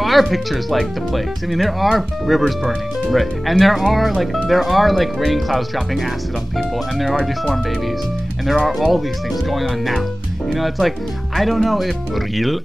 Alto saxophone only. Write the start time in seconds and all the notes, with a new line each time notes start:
0.18 D5
0.29 C5
0.44 A4
0.57 A#4
0.73 A4
0.87 G4
1.01 F4
1.12 E4
1.26 G4
2.11 D#5
2.39 C5
2.50 D5
2.94 C5
3.35 A4
4.34 E5
4.62 C5
4.75 D5
5.17 C5
5.58 A4
6.56 F5
6.82 E5
6.95 F5
7.36 E5
7.79 D5
8.51 D5
8.61 C5
8.77 A#4
8.89 B4
9.05 C5
9.17 D5
9.32 B4
9.44 C5
9.61 B4
9.73 A#4
9.88 B4
10.82 G4
10.99 A#4
11.09 G4
11.93 F4
12.10 A4
12.21 F4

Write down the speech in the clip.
are pictures like the plagues. I mean, there are rivers burning, right and there are like there are like rain clouds dropping acid on people, and there are deformed babies, and there are all these things going on now. You know, it's like I don't know if real